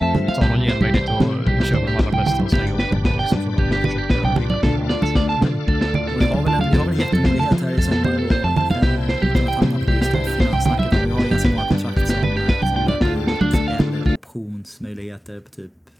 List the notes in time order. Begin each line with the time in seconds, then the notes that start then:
Already playing: F2 C3 F3 A3 C4 F4 E5
0.01 F2 A5
0.15 G2 C4, closed hi-hat, high conga, low conga
0.28 F5, closed hi-hat, high conga
0.40 C2 C3 E4 G4 C5, kick, snare
0.68 C4 C5, snare
0.81 C2 G4, high conga
0.94 E3 G3 C5, kick, snare
1.08 G5
1.20 C3 C4, snare, high conga, low conga
1.47 C2 G3 G4, kick
1.60 G4, snare
1.73 G2 C5, muted nylon-string guitar stroke, low conga
1.86 G4, snare
1.99 C4, kick, snare
2.13 C2 G5, high conga
2.26 E4 G5, snare, low conga
2.40 high conga
2.52 G1 G2 E4 G4 B4 D5, kick, snare
2.67 G4
2.79 D4 B4, snare
2.92 G1, muted clean electric guitar stroke, high conga
3.05 D3 B3 B4, kick, snare
3.19 G5, snare
3.32 G2 D4, snare, high conga, low conga
3.58 G1 B3 G4, kick
3.71 G4, snare
3.84 G2 G4 B4, low conga
3.98 G4
4.10 D4 B4, kick, snare
4.23 C2 G5, high conga
4.36 F4, muted clean electric guitar stroke, snare, low conga
4.50 D5, high conga
4.62 D2 D3 A3 D4 A4 F5, kick, snare
4.66 F4
4.89 F4 D5, snare
5.02 D2 A4, high conga
5.15 A3 D4 D5, kick, snare
5.29 A5, snare
5.41 D3 F4, snare, high conga, low conga
5.67 D2 D4 A4, kick
5.81 A4, snare
5.94 A2 F4 D5, low conga
6.07 A4, snare
6.21 F4 D5, kick, snare
6.34 D2, high conga
6.46 F4 A5, low conga
6.59 F5, high conga
6.73 F2 F4 A4 C5, kick, snare
6.99 C4 C5, snare
7.13 F2 A4, high conga
7.24 F3 A3 C5, kick, snare
7.37 A5, snare
7.51 F3 C4, snare, high conga, low conga
7.78 F2 A3 A4, kick
7.91 A4, snare
8.04 C3 G4 C5, low conga
8.19 A4
8.30 C4 C5, kick, snare
8.44 F2 A5
8.56 E4 A5, low conga
8.70 F5, high conga
8.82 C2 C3 E4 G4 C5 E5 G5, kick, snare
9.09 C4 C5, snare
9.22 C2 G4, high conga
9.35 E3 G3 C5, kick, snare
9.48 G5
9.61 C3 C4, snare, high conga, low conga
9.87 C2 G3 G4, kick
10.01 G4, snare
10.14 G2 E4 C5, low conga
10.27 G4, snare
10.40 C4 C5, kick, snare
10.53 C2 G5, high conga
10.65 E4 G5, snare, low conga
10.79 E5, high conga
10.92 G1 G2 G4 B4 D5, kick, snare
11.18 B3 B4, snare
11.31 G1 D4 G4, high conga
11.44 B3 B4, muted nylon-string guitar stroke, kick, snare
11.58 G5, snare
11.70 G2 D4, snare, high conga, low conga
11.96 G1 B3 G4, kick
12.09 G4, snare
12.23 G2 G4 B4, low conga
12.35 G4, snare
12.48 D4 B4, kick, snare
12.62 C2 G5, high conga
12.76 F4 G5
12.88 D5, high conga
13.01 D2 D3 F4 A4 F5, kick, snare
13.27 F4 A4, snare
13.41 D2 D4, high conga
13.53 A3 D4 A4, kick, snare
13.67 F5, snare
13.79 D3 F4, snare, high conga, low conga
14.06 D2 D4 F4, kick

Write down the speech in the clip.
ta någon genväg dit och köpa de allra bästa och slänga ihop dem och så får de försöka vinna precis allt. Nej. Och vi har väl en, vi har väl en jättemöjlighet här i sommar då, eh, utan att hamna på just det här finanssnacket. Vi har ganska många kontrakt som, eh, som löper ut eller optionsmöjligheter på typ